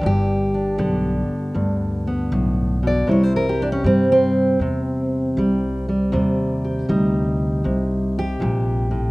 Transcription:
Already playing: G3
0.01 G1 G2
0.06 G4
0.54 D4
0.78 B1 D3 B3
1.29 muted upright bass stroke
1.54 D2 G2
2.07 B3
2.32 B1 A2
2.83 B2
2.87 D5
3.07 C2 C3 G3 E4
3.11 C#5
3.23 C5
3.36 A#4
3.49 G4
3.62 D4
3.72 C#4
3.84 G2 G3 C4
4.12 C4
4.59 E2 C3
5.37 C2 G3
5.89 G3
6.12 D#2 C3 G3
6.64 G4
6.89 D2 G3 D#4
7.64 C2 C3
8.19 G4
8.40 A#1 A#2
8.91 A2

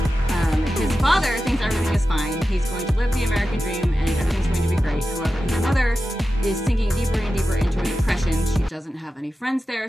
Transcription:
Already playing: E1 G3 E4 A4 B4 G5, noise sweep
0.05 kick, closed hi-hat, shaker
0.19 E1
0.29 snare, open hi-hat, shaker
0.43 kick, open hi-hat, shaker
0.53 E1, kick, snare, closed hi-hat, shaker
0.67 snare
0.76 open hi-hat, mid tom, shaker
0.90 E1, snare, closed hi-hat, shaker
1.00 E1 A4, kick, closed hi-hat, crash, shaker
1.23 open hi-hat, shaker
1.37 closed hi-hat, shaker
1.47 E1, kick, snare, closed hi-hat, shaker
1.71 E2, snare, open hi-hat, shaker
1.85 closed hi-hat, shaker
1.94 kick, closed hi-hat, shaker
2.18 open hi-hat, shaker
2.32 closed hi-hat, shaker
2.42 kick, snare, closed hi-hat, shaker
2.65 open hi-hat, shaker
2.79 closed hi-hat, shaker
2.89 kick, closed hi-hat, shaker
3.12 E1, open hi-hat, shaker
3.26 closed hi-hat, shaker
3.36 E1, kick, snare, closed hi-hat, shaker
3.60 open hi-hat, shaker
3.74 closed hi-hat, shaker
3.83 D2, kick, closed hi-hat, shaker
4.07 snare, open hi-hat, shaker
4.21 E2, kick, open hi-hat, shaker
4.31 kick, snare, shaker
4.44 E2
4.54 open hi-hat, shaker
4.68 closed hi-hat, shaker
4.78 E1, kick, closed hi-hat, shaker
5.01 open hi-hat, shaker
5.15 closed hi-hat, shaker
5.25 E1, kick, snare, closed hi-hat, shaker
5.49 E2, snare, open hi-hat, shaker
5.63 closed hi-hat, shaker
5.72 kick, closed hi-hat, shaker
5.96 open hi-hat, shaker
6.10 closed hi-hat, shaker
6.20 kick, snare, closed hi-hat, shaker
6.43 open hi-hat, shaker
6.57 closed hi-hat, shaker
6.67 kick, closed hi-hat, shaker
6.90 E1, open hi-hat, shaker
7.04 closed hi-hat, shaker
7.14 E1, kick, snare, closed hi-hat, shaker
7.38 E1, open hi-hat, shaker
7.52 closed hi-hat, shaker
7.61 E1, kick, closed hi-hat, shaker
7.85 snare, open hi-hat, shaker
7.99 kick, open hi-hat, shaker
8.09 E1, kick, snare, shaker
8.22 E1
8.32 open hi-hat, shaker
8.46 closed hi-hat, shaker
8.56 E1 G4, kick, closed hi-hat, shaker

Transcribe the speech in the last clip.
Um, his father thinks everything is fine. He's going to live the American dream and everything's going to be great. However, his mother is sinking deeper and deeper into a depression. She doesn't have any friends there.